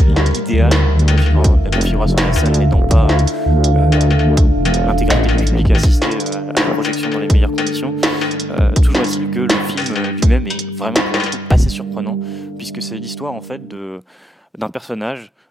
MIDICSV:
0, 0, Header, 1, 5, 480
1, 0, Start_track
1, 0, Key_signature, -1, "minor"
1, 0, Tempo, 365854
1, 1895, Time_signature, 4, 2, 24, 8
1, 18066, End_track
2, 0, Start_track
2, 0, Title_t, "Ambient pad"
2, 0, Program_c, 0, 92
2, 0, Note_on_c, 0, 62, 85
2, 0, Note_on_c, 0, 69, 79
2, 0, Note_on_c, 0, 76, 77
2, 0, Note_on_c, 0, 77, 92
2, 7601, Note_off_c, 0, 69, 0
2, 7602, Note_off_c, 0, 76, 0
2, 7602, Note_off_c, 0, 77, 0
2, 7652, Note_on_c, 0, 55, 88
2, 7654, Note_on_c, 0, 69, 76
2, 7654, Note_on_c, 0, 70, 91
2, 11456, Note_off_c, 0, 69, 0
2, 11493, Note_on_c, 0, 67, 79
2, 15041, Note_off_c, 0, 55, 0
2, 15041, Note_off_c, 0, 62, 0
2, 15042, Note_off_c, 0, 70, 0
2, 15058, Note_off_c, 0, 67, 0
2, 18066, End_track
3, 0, Start_track
3, 0, Title_t, "Wobble bass"
3, 0, Program_c, 1, 39
3, 0, Note_on_c, 1, 38, 94
3, 437, Note_off_c, 1, 38, 0
3, 695, Note_on_c, 1, 38, 92
3, 2117, Note_off_c, 1, 38, 0
3, 2137, Note_on_c, 1, 29, 97
3, 3078, Note_off_c, 1, 29, 0
3, 3097, Note_on_c, 1, 38, 95
3, 3557, Note_off_c, 1, 38, 0
3, 3575, Note_on_c, 1, 28, 99
3, 3797, Note_off_c, 1, 28, 0
3, 3815, Note_on_c, 1, 38, 98
3, 4277, Note_off_c, 1, 38, 0
3, 4536, Note_on_c, 1, 38, 96
3, 5957, Note_off_c, 1, 38, 0
3, 5977, Note_on_c, 1, 28, 97
3, 6678, Note_off_c, 1, 28, 0
3, 6695, Note_on_c, 1, 33, 95
3, 7637, Note_off_c, 1, 33, 0
3, 15094, Note_on_c, 1, 26, 100
3, 15317, Note_off_c, 1, 26, 0
3, 18066, End_track
4, 0, Start_track
4, 0, Title_t, "Struck metal"
4, 1416, Note_on_c, 9, 77, 81
4, 1542, Note_off_c, 9, 77, 0
4, 1542, Note_on_c, 9, 77, 54
4, 1654, Note_off_c, 9, 77, 0
4, 1654, Note_on_c, 9, 77, 37
4, 1785, Note_off_c, 9, 77, 0
4, 2263, Note_on_c, 9, 77, 84
4, 2394, Note_off_c, 9, 77, 0
4, 3095, Note_on_c, 9, 77, 73
4, 3227, Note_off_c, 9, 77, 0
4, 5145, Note_on_c, 9, 77, 68
4, 5276, Note_off_c, 9, 77, 0
4, 5386, Note_on_c, 9, 77, 51
4, 5500, Note_off_c, 9, 77, 0
4, 5500, Note_on_c, 9, 77, 36
4, 5631, Note_off_c, 9, 77, 0
4, 6105, Note_on_c, 9, 77, 79
4, 6236, Note_off_c, 9, 77, 0
4, 6936, Note_on_c, 9, 77, 71
4, 7067, Note_off_c, 9, 77, 0
4, 7541, Note_on_c, 9, 77, 56
4, 7672, Note_off_c, 9, 77, 0
4, 8983, Note_on_c, 9, 77, 73
4, 9115, Note_off_c, 9, 77, 0
4, 9223, Note_on_c, 9, 77, 50
4, 9336, Note_off_c, 9, 77, 0
4, 9336, Note_on_c, 9, 77, 36
4, 9467, Note_off_c, 9, 77, 0
4, 9944, Note_on_c, 9, 77, 77
4, 10075, Note_off_c, 9, 77, 0
4, 10776, Note_on_c, 9, 77, 75
4, 10907, Note_off_c, 9, 77, 0
4, 12824, Note_on_c, 9, 77, 75
4, 12955, Note_off_c, 9, 77, 0
4, 13061, Note_on_c, 9, 77, 53
4, 13175, Note_off_c, 9, 77, 0
4, 13175, Note_on_c, 9, 77, 37
4, 13306, Note_off_c, 9, 77, 0
4, 13780, Note_on_c, 9, 77, 82
4, 13912, Note_off_c, 9, 77, 0
4, 14614, Note_on_c, 9, 77, 77
4, 14694, Note_off_c, 9, 77, 0
4, 14694, Note_on_c, 9, 77, 63
4, 14775, Note_off_c, 9, 77, 0
4, 14775, Note_on_c, 9, 77, 47
4, 14907, Note_off_c, 9, 77, 0
4, 18066, End_track
5, 0, Start_track
5, 0, Title_t, "Drums"
5, 214, Note_on_c, 9, 38, 64
5, 341, Note_on_c, 9, 42, 38
5, 346, Note_off_c, 9, 38, 0
5, 454, Note_off_c, 9, 42, 0
5, 454, Note_on_c, 9, 42, 68
5, 585, Note_off_c, 9, 42, 0
5, 936, Note_on_c, 9, 38, 114
5, 936, Note_on_c, 9, 42, 81
5, 1067, Note_off_c, 9, 38, 0
5, 1067, Note_off_c, 9, 42, 0
5, 1303, Note_on_c, 9, 42, 35
5, 1416, Note_off_c, 9, 42, 0
5, 1416, Note_on_c, 9, 42, 69
5, 1547, Note_off_c, 9, 42, 0
5, 1894, Note_on_c, 9, 42, 83
5, 1895, Note_on_c, 9, 36, 115
5, 2025, Note_off_c, 9, 42, 0
5, 2026, Note_off_c, 9, 36, 0
5, 2263, Note_on_c, 9, 42, 38
5, 2376, Note_off_c, 9, 42, 0
5, 2376, Note_on_c, 9, 42, 66
5, 2507, Note_off_c, 9, 42, 0
5, 2855, Note_on_c, 9, 38, 124
5, 2855, Note_on_c, 9, 42, 83
5, 2986, Note_off_c, 9, 38, 0
5, 2986, Note_off_c, 9, 42, 0
5, 3222, Note_on_c, 9, 42, 37
5, 3335, Note_off_c, 9, 42, 0
5, 3335, Note_on_c, 9, 42, 69
5, 3466, Note_off_c, 9, 42, 0
5, 3575, Note_on_c, 9, 36, 60
5, 3706, Note_off_c, 9, 36, 0
5, 3816, Note_on_c, 9, 36, 115
5, 3816, Note_on_c, 9, 42, 81
5, 3947, Note_off_c, 9, 36, 0
5, 3948, Note_off_c, 9, 42, 0
5, 4056, Note_on_c, 9, 38, 65
5, 4184, Note_on_c, 9, 42, 38
5, 4187, Note_off_c, 9, 38, 0
5, 4296, Note_off_c, 9, 42, 0
5, 4296, Note_on_c, 9, 42, 63
5, 4427, Note_off_c, 9, 42, 0
5, 4777, Note_on_c, 9, 42, 83
5, 4908, Note_off_c, 9, 42, 0
5, 5145, Note_on_c, 9, 42, 34
5, 5258, Note_off_c, 9, 42, 0
5, 5258, Note_on_c, 9, 42, 67
5, 5389, Note_off_c, 9, 42, 0
5, 5735, Note_on_c, 9, 36, 118
5, 5738, Note_on_c, 9, 42, 80
5, 5866, Note_off_c, 9, 36, 0
5, 5869, Note_off_c, 9, 42, 0
5, 6105, Note_on_c, 9, 42, 38
5, 6216, Note_off_c, 9, 42, 0
5, 6216, Note_on_c, 9, 42, 62
5, 6347, Note_off_c, 9, 42, 0
5, 6695, Note_on_c, 9, 38, 126
5, 6695, Note_on_c, 9, 42, 81
5, 6826, Note_off_c, 9, 38, 0
5, 6826, Note_off_c, 9, 42, 0
5, 7062, Note_on_c, 9, 42, 32
5, 7173, Note_off_c, 9, 42, 0
5, 7173, Note_on_c, 9, 42, 60
5, 7304, Note_off_c, 9, 42, 0
5, 7414, Note_on_c, 9, 36, 61
5, 7545, Note_off_c, 9, 36, 0
5, 7653, Note_on_c, 9, 42, 74
5, 7654, Note_on_c, 9, 36, 110
5, 7784, Note_off_c, 9, 42, 0
5, 7785, Note_off_c, 9, 36, 0
5, 7893, Note_on_c, 9, 38, 62
5, 8022, Note_on_c, 9, 42, 33
5, 8025, Note_off_c, 9, 38, 0
5, 8135, Note_off_c, 9, 42, 0
5, 8135, Note_on_c, 9, 42, 59
5, 8214, Note_off_c, 9, 42, 0
5, 8214, Note_on_c, 9, 42, 48
5, 8295, Note_off_c, 9, 42, 0
5, 8295, Note_on_c, 9, 42, 41
5, 8426, Note_off_c, 9, 42, 0
5, 8615, Note_on_c, 9, 38, 126
5, 8615, Note_on_c, 9, 42, 77
5, 8746, Note_off_c, 9, 38, 0
5, 8746, Note_off_c, 9, 42, 0
5, 8983, Note_on_c, 9, 42, 32
5, 9096, Note_off_c, 9, 42, 0
5, 9096, Note_on_c, 9, 42, 63
5, 9227, Note_off_c, 9, 42, 0
5, 9575, Note_on_c, 9, 36, 109
5, 9577, Note_on_c, 9, 42, 74
5, 9706, Note_off_c, 9, 36, 0
5, 9708, Note_off_c, 9, 42, 0
5, 9944, Note_on_c, 9, 42, 35
5, 10057, Note_off_c, 9, 42, 0
5, 10057, Note_on_c, 9, 42, 60
5, 10188, Note_off_c, 9, 42, 0
5, 10536, Note_on_c, 9, 38, 114
5, 10536, Note_on_c, 9, 42, 74
5, 10667, Note_off_c, 9, 38, 0
5, 10667, Note_off_c, 9, 42, 0
5, 10904, Note_on_c, 9, 42, 33
5, 11016, Note_off_c, 9, 42, 0
5, 11016, Note_on_c, 9, 42, 61
5, 11147, Note_off_c, 9, 42, 0
5, 11255, Note_on_c, 9, 36, 57
5, 11386, Note_off_c, 9, 36, 0
5, 11495, Note_on_c, 9, 36, 107
5, 11495, Note_on_c, 9, 42, 73
5, 11626, Note_off_c, 9, 36, 0
5, 11626, Note_off_c, 9, 42, 0
5, 11737, Note_on_c, 9, 38, 62
5, 11864, Note_on_c, 9, 42, 35
5, 11868, Note_off_c, 9, 38, 0
5, 11894, Note_off_c, 9, 42, 0
5, 11894, Note_on_c, 9, 42, 29
5, 11922, Note_off_c, 9, 42, 0
5, 11922, Note_on_c, 9, 42, 24
5, 11951, Note_off_c, 9, 42, 0
5, 11951, Note_on_c, 9, 42, 19
5, 11979, Note_off_c, 9, 42, 0
5, 11979, Note_on_c, 9, 42, 62
5, 12110, Note_off_c, 9, 42, 0
5, 12458, Note_on_c, 9, 38, 113
5, 12458, Note_on_c, 9, 42, 76
5, 12589, Note_off_c, 9, 38, 0
5, 12589, Note_off_c, 9, 42, 0
5, 12824, Note_on_c, 9, 42, 31
5, 12851, Note_off_c, 9, 42, 0
5, 12851, Note_on_c, 9, 42, 25
5, 12879, Note_off_c, 9, 42, 0
5, 12879, Note_on_c, 9, 42, 20
5, 12908, Note_off_c, 9, 42, 0
5, 12908, Note_on_c, 9, 42, 17
5, 12936, Note_off_c, 9, 42, 0
5, 12936, Note_on_c, 9, 42, 63
5, 12968, Note_off_c, 9, 42, 0
5, 12968, Note_on_c, 9, 42, 13
5, 13030, Note_off_c, 9, 42, 0
5, 13030, Note_on_c, 9, 42, 8
5, 13161, Note_off_c, 9, 42, 0
5, 13414, Note_on_c, 9, 36, 110
5, 13414, Note_on_c, 9, 42, 77
5, 13545, Note_off_c, 9, 36, 0
5, 13545, Note_off_c, 9, 42, 0
5, 13780, Note_on_c, 9, 42, 38
5, 13893, Note_off_c, 9, 42, 0
5, 13893, Note_on_c, 9, 42, 69
5, 14025, Note_off_c, 9, 42, 0
5, 14375, Note_on_c, 9, 38, 122
5, 14375, Note_on_c, 9, 42, 85
5, 14506, Note_off_c, 9, 38, 0
5, 14506, Note_off_c, 9, 42, 0
5, 14614, Note_on_c, 9, 38, 57
5, 14741, Note_on_c, 9, 42, 35
5, 14745, Note_off_c, 9, 38, 0
5, 14855, Note_off_c, 9, 42, 0
5, 14855, Note_on_c, 9, 42, 64
5, 14986, Note_off_c, 9, 42, 0
5, 15094, Note_on_c, 9, 36, 104
5, 15225, Note_off_c, 9, 36, 0
5, 18066, End_track
0, 0, End_of_file